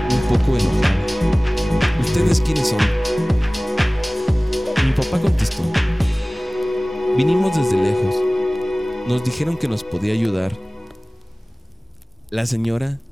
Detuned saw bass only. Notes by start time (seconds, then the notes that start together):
0.10 G#1
0.23 G#1
0.59 G#1
0.72 G#1
0.96 G#1
1.21 G#1
1.58 G#1
1.70 G#1
1.95 G#1
2.07 G#1
2.19 G#1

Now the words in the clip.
un poco enojada, ¿Ustedes quiénes son? Mi papá contestó, Vinimos desde lejos. Nos dijeron que nos podía ayudar. La señora,